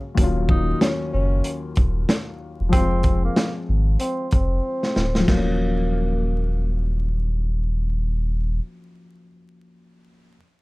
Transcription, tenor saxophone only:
Already playing: C#3
0.50 D#4
0.81 C#4
1.13 C#4
2.72 C4
3.25 A#3
4.00 C4
4.34 C4
5.28 A#3

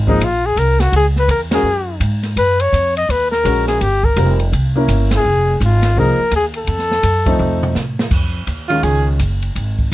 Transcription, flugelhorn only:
0.09 D#4
0.25 F4
0.46 G#4
0.59 A#4
0.81 F#4
0.96 G#4
1.19 B4
1.31 A#4
1.54 G#4
2.39 B4
2.61 C#5
2.97 D#5
3.11 B4
3.31 A#4
3.68 G#4
3.82 G4
4.05 A#4
5.17 G#4
5.65 F4
5.99 A#4
6.36 G#4
6.58 A4

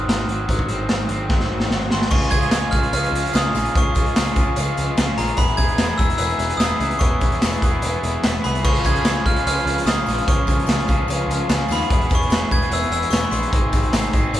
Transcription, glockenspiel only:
Already playing: C6
1.93 C6
2.11 C#6
2.31 G#6
2.71 F6
2.93 F6
3.36 D#6
3.77 C#6
5.18 A#5
5.38 B5
5.57 G#6
5.98 E6
6.18 E6
6.57 D#6
6.99 C#6
8.44 B5
8.65 C#6
8.86 G#6
9.26 F6
9.47 F6
9.87 D#6
10.28 C#6
11.72 B5
12.15 C#6
12.52 G#6
12.73 E6
12.93 E6
13.10 C#6
13.31 C6

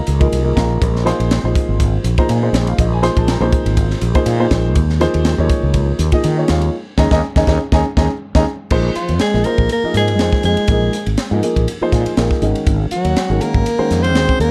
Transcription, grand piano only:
Already playing: A#4 D#5 F5 A#5
0.20 F3 A#3 D#4 G#4 A#4
0.44 F3 A#3 D#4 G#4 A#4
0.56 A#4 D#5 F5 A#5
1.05 F3 A#3 D#4 G#4 C5 F5 G#5 C6
1.44 F3 A#3 D#4 G#4 C5
2.18 F3 A#3 D#4 G#4 C5 A#5
2.30 G#5
2.43 F3 A#3 D#4 G#4 C5
2.68 F5
2.80 D#5
2.93 G#5
3.02 F3 A#3 D#4 G#4 C5 C6
3.18 A5
3.30 A#5
3.40 F3 A#3 D#4 G#4 C5
4.14 F3 A#3 D#4 G#4 C5
4.39 F3 A#3 D#4 G#4 C5
5.00 F3 A#3 D#4 G#4 C5
5.38 F3 A#3 D#4 G#4 C#5
6.12 F3 A#3 D#4 G#4 D#5
6.37 F3 A#3 D#4 G#4 C#5
6.49 F5
6.98 C#4 D#4 G#4 D#5 G#5 A#5
7.12 C#4 D#4 G#4 D#5 G#5 A#5
7.36 C#4 D#4 G#4 D#5 G#5 A#5
7.47 C#4 D#4 G#4 D#5 G#5 A#5
7.72 C#4 D#4 G#4 D#5 G#5 A#5
7.97 C#4 D#4 G#4 D#5 G#5 A#5
8.35 C#4 D#4 G#4 D#5 G#5 A#5
8.71 F3 A#3 D#4 G#4 C5
8.96 G#4 C5
9.34 F3 A#3 D#4 G#4 D#5
9.45 F3 A#3 D#4 G#4 C5
9.71 G#4
9.83 F3 A#3 D#4 G#4 A#4
10.20 F3 A#3 D#4 G#4 C5
10.69 F3 A#3 D#4 G#4 A#4
10.95 G#4 C5
11.32 F3 A#3 D#4 G#4 A#4
11.43 F3 A#3 D#4 G#4 A#4
11.68 G#4 A#4
11.81 F3 A#3 D#4 G#4 C5
11.93 G#5
12.17 F3 A#3 D#4 G#4 A#4 F5
12.42 D#3 G#3 C#4 F#4 A#4 D#5
12.91 F#4 A#4
13.30 D#3 G#3 C#4 F#4 A#4
13.41 D#3 G#3 C#4 F#4 A#4
13.65 F#4 A#4
13.78 D#3 G#3 C#4 F#4 C5
14.14 D#3 G#3 C#4 F#4 G#4

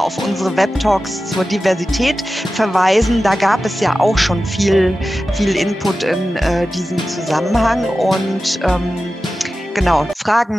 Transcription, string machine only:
Already playing: F3 C4 D4 E4 A4
0.75 G3 A3 C#4 A4
5.29 F3 C4 D4 E4 A5
9.81 D2 F3 A#3 G4

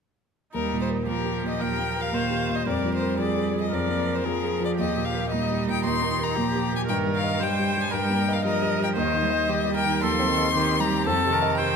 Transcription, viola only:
0.53 D#4
1.07 G4
1.60 A#4
2.14 C5
2.67 A#4
3.19 G#4
3.72 A#4
4.26 G#4
4.78 G4
5.31 D#4
6.36 G4
6.87 A#4
7.40 C5
7.91 A#4
8.44 A#4
8.96 C5
9.49 G4
9.75 A#4
10.02 A4
10.54 G4
10.80 G4
11.07 A4
11.32 A#4
11.58 C5

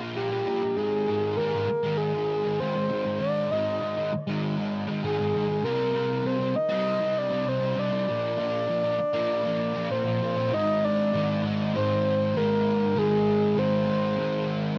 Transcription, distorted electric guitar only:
0.00 F3 A#3
0.15 A#2 F3 A#3
0.31 F3 A#3
0.46 A#2 F3 A#3
0.62 F3 A#3
0.76 G#2 D#3 G#3
1.07 G#2 D#3 G#3
1.37 G#2 D#3 G#3
1.54 D#3 G#3
1.69 muted distorted electric guitar stroke
1.83 D#3 G#3
2.14 D#3 G#3
2.44 D#3 G#3
2.59 G#2 D#3 G#3
2.75 D#3 G#3
2.89 G#2 D#3 G#3
3.04 D#3 G#3
3.20 G#2 D#3 G#3
3.51 G#2 D#3 G#3
3.81 G#2 D#3 G#3
3.96 D#3 G#3
4.13 muted distorted electric guitar stroke
4.27 D#3 G#3
4.57 D#3 G#3
4.88 D#3 G#3
5.03 G#2 D#3 G#3
5.18 D#3 G#3
5.33 G#2 D#3 G#3
5.48 D#3 G#3
5.63 C3 G3 C4
5.93 C3 G3 C4
6.23 C3 G3 C4
6.39 G3 C4
6.54 muted distorted electric guitar stroke
6.68 G3 C4
7.00 G3 C4
7.30 G3 C4
7.45 C3 G3 C4
7.60 G3 C4
7.75 C3 G3 C4
7.91 G3 C4
8.07 A#2 F3 A#3
8.37 A#2 F3 A#3
8.68 A#2 F3 A#3
8.83 F3 A#3
8.99 muted distorted electric guitar stroke
9.13 F3 A#3
9.44 F3 A#3
9.74 F3 A#3
9.90 A#2 F3 A#3
10.05 F3 A#3
10.21 A#2 F3 A#3
10.36 F3 A#3
10.52 G#2 D#3 G#3
11.13 G#2 D#3 G#3
11.43 D#3 G#3
11.73 G#2 D#3 G#3
12.34 G#2 D#3 G#3
12.96 G#2 D#3 G#3
13.55 G#2 D#3 G#3
13.86 D#3 G#3
14.16 G#2 D#3 G#3

